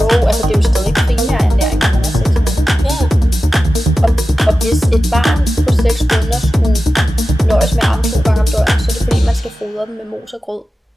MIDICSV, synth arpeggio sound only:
0, 0, Header, 1, 2, 480
1, 0, Start_track
1, 0, Tempo, 428571
1, 604, Time_signature, 4, 2, 24, 8
1, 11573, End_track
2, 0, Start_track
2, 0, Title_t, "Synth arpeggio sound"
2, 0, Program_c, 0, 84
2, 4, Note_on_c, 0, 63, 76
2, 85, Note_off_c, 0, 63, 0
2, 124, Note_on_c, 0, 51, 84
2, 205, Note_off_c, 0, 51, 0
2, 243, Note_on_c, 0, 51, 73
2, 357, Note_off_c, 0, 51, 0
2, 363, Note_on_c, 0, 58, 101
2, 445, Note_off_c, 0, 58, 0
2, 483, Note_on_c, 0, 51, 112
2, 565, Note_off_c, 0, 51, 0
2, 603, Note_on_c, 0, 49, 79
2, 685, Note_off_c, 0, 49, 0
2, 723, Note_on_c, 0, 58, 103
2, 837, Note_off_c, 0, 58, 0
2, 843, Note_on_c, 0, 54, 77
2, 925, Note_off_c, 0, 54, 0
2, 963, Note_on_c, 0, 51, 76
2, 1045, Note_off_c, 0, 51, 0
2, 1083, Note_on_c, 0, 63, 82
2, 1165, Note_off_c, 0, 63, 0
2, 1203, Note_on_c, 0, 51, 76
2, 1317, Note_off_c, 0, 51, 0
2, 1322, Note_on_c, 0, 58, 106
2, 1404, Note_off_c, 0, 58, 0
2, 1442, Note_on_c, 0, 51, 100
2, 1524, Note_off_c, 0, 51, 0
2, 1563, Note_on_c, 0, 49, 82
2, 1644, Note_off_c, 0, 49, 0
2, 1683, Note_on_c, 0, 58, 98
2, 1797, Note_off_c, 0, 58, 0
2, 1803, Note_on_c, 0, 63, 103
2, 1885, Note_off_c, 0, 63, 0
2, 1922, Note_on_c, 0, 51, 74
2, 2037, Note_off_c, 0, 51, 0
2, 2042, Note_on_c, 0, 56, 83
2, 2092, Note_off_c, 0, 56, 0
2, 2162, Note_on_c, 0, 46, 101
2, 2277, Note_off_c, 0, 46, 0
2, 2282, Note_on_c, 0, 51, 76
2, 2397, Note_off_c, 0, 51, 0
2, 2402, Note_on_c, 0, 46, 107
2, 2484, Note_off_c, 0, 46, 0
2, 2522, Note_on_c, 0, 51, 81
2, 2604, Note_off_c, 0, 51, 0
2, 2642, Note_on_c, 0, 58, 102
2, 2757, Note_off_c, 0, 58, 0
2, 2762, Note_on_c, 0, 54, 76
2, 2844, Note_off_c, 0, 54, 0
2, 2882, Note_on_c, 0, 63, 74
2, 2964, Note_off_c, 0, 63, 0
2, 3003, Note_on_c, 0, 51, 83
2, 3085, Note_off_c, 0, 51, 0
2, 3122, Note_on_c, 0, 51, 75
2, 3172, Note_off_c, 0, 51, 0
2, 3242, Note_on_c, 0, 49, 83
2, 3324, Note_off_c, 0, 49, 0
2, 3362, Note_on_c, 0, 51, 73
2, 3444, Note_off_c, 0, 51, 0
2, 3483, Note_on_c, 0, 49, 83
2, 3565, Note_off_c, 0, 49, 0
2, 3603, Note_on_c, 0, 58, 102
2, 3717, Note_off_c, 0, 58, 0
2, 3723, Note_on_c, 0, 54, 73
2, 3805, Note_off_c, 0, 54, 0
2, 3843, Note_on_c, 0, 63, 78
2, 3925, Note_off_c, 0, 63, 0
2, 3963, Note_on_c, 0, 51, 89
2, 4045, Note_off_c, 0, 51, 0
2, 4083, Note_on_c, 0, 51, 80
2, 4197, Note_off_c, 0, 51, 0
2, 4202, Note_on_c, 0, 58, 105
2, 4284, Note_off_c, 0, 58, 0
2, 4323, Note_on_c, 0, 51, 107
2, 4405, Note_off_c, 0, 51, 0
2, 4443, Note_on_c, 0, 49, 82
2, 4525, Note_off_c, 0, 49, 0
2, 4563, Note_on_c, 0, 58, 100
2, 4677, Note_off_c, 0, 58, 0
2, 4683, Note_on_c, 0, 54, 77
2, 4765, Note_off_c, 0, 54, 0
2, 4803, Note_on_c, 0, 51, 75
2, 4885, Note_off_c, 0, 51, 0
2, 4923, Note_on_c, 0, 63, 83
2, 5005, Note_off_c, 0, 63, 0
2, 5043, Note_on_c, 0, 51, 74
2, 5157, Note_off_c, 0, 51, 0
2, 5163, Note_on_c, 0, 58, 109
2, 5245, Note_off_c, 0, 58, 0
2, 5283, Note_on_c, 0, 51, 101
2, 5364, Note_off_c, 0, 51, 0
2, 5403, Note_on_c, 0, 49, 82
2, 5485, Note_off_c, 0, 49, 0
2, 5523, Note_on_c, 0, 58, 103
2, 5637, Note_off_c, 0, 58, 0
2, 5643, Note_on_c, 0, 54, 72
2, 5725, Note_off_c, 0, 54, 0
2, 5762, Note_on_c, 0, 56, 79
2, 5844, Note_off_c, 0, 56, 0
2, 5883, Note_on_c, 0, 63, 102
2, 5997, Note_off_c, 0, 63, 0
2, 6003, Note_on_c, 0, 51, 77
2, 6117, Note_off_c, 0, 51, 0
2, 6123, Note_on_c, 0, 58, 99
2, 6204, Note_off_c, 0, 58, 0
2, 6243, Note_on_c, 0, 51, 103
2, 6292, Note_off_c, 0, 51, 0
2, 6363, Note_on_c, 0, 51, 87
2, 6445, Note_off_c, 0, 51, 0
2, 6482, Note_on_c, 0, 58, 103
2, 6597, Note_off_c, 0, 58, 0
2, 6603, Note_on_c, 0, 53, 77
2, 6685, Note_off_c, 0, 53, 0
2, 6723, Note_on_c, 0, 63, 76
2, 6805, Note_off_c, 0, 63, 0
2, 6843, Note_on_c, 0, 51, 82
2, 6925, Note_off_c, 0, 51, 0
2, 6963, Note_on_c, 0, 51, 75
2, 7012, Note_off_c, 0, 51, 0
2, 7083, Note_on_c, 0, 49, 83
2, 7165, Note_off_c, 0, 49, 0
2, 7203, Note_on_c, 0, 51, 73
2, 7285, Note_off_c, 0, 51, 0
2, 7323, Note_on_c, 0, 49, 84
2, 7405, Note_off_c, 0, 49, 0
2, 7443, Note_on_c, 0, 58, 107
2, 7557, Note_off_c, 0, 58, 0
2, 7563, Note_on_c, 0, 53, 78
2, 7645, Note_off_c, 0, 53, 0
2, 7683, Note_on_c, 0, 63, 75
2, 7765, Note_off_c, 0, 63, 0
2, 7803, Note_on_c, 0, 51, 81
2, 7885, Note_off_c, 0, 51, 0
2, 7923, Note_on_c, 0, 51, 78
2, 8037, Note_off_c, 0, 51, 0
2, 8043, Note_on_c, 0, 58, 99
2, 8125, Note_off_c, 0, 58, 0
2, 8163, Note_on_c, 0, 51, 106
2, 8245, Note_off_c, 0, 51, 0
2, 8283, Note_on_c, 0, 49, 84
2, 8365, Note_off_c, 0, 49, 0
2, 8403, Note_on_c, 0, 58, 103
2, 8517, Note_off_c, 0, 58, 0
2, 8523, Note_on_c, 0, 53, 77
2, 8605, Note_off_c, 0, 53, 0
2, 8642, Note_on_c, 0, 51, 76
2, 8724, Note_off_c, 0, 51, 0
2, 8763, Note_on_c, 0, 63, 81
2, 8845, Note_off_c, 0, 63, 0
2, 8883, Note_on_c, 0, 51, 71
2, 8997, Note_off_c, 0, 51, 0
2, 9003, Note_on_c, 0, 58, 113
2, 9085, Note_off_c, 0, 58, 0
2, 9123, Note_on_c, 0, 51, 100
2, 9205, Note_off_c, 0, 51, 0
2, 9243, Note_on_c, 0, 49, 81
2, 9325, Note_off_c, 0, 49, 0
2, 9363, Note_on_c, 0, 58, 102
2, 9477, Note_off_c, 0, 58, 0
2, 9483, Note_on_c, 0, 63, 75
2, 9565, Note_off_c, 0, 63, 0
2, 9603, Note_on_c, 0, 49, 77
2, 9652, Note_off_c, 0, 49, 0
2, 9724, Note_on_c, 0, 51, 82
2, 9805, Note_off_c, 0, 51, 0
2, 9843, Note_on_c, 0, 51, 77
2, 9925, Note_off_c, 0, 51, 0
2, 9963, Note_on_c, 0, 58, 75
2, 10077, Note_off_c, 0, 58, 0
2, 10083, Note_on_c, 0, 53, 83
2, 10164, Note_off_c, 0, 53, 0
2, 10203, Note_on_c, 0, 51, 99
2, 10426, Note_off_c, 0, 51, 0
2, 11573, End_track
0, 0, End_of_file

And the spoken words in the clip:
Wow, altså det er jo stadig primær ernæring, når man er 6 måneder. Ja, ja. Og, og hvis et barn på 6 måneder skulle nøjes med at amme to gange om døgnet, så er det fordi, man skal fodre dem med mos og grød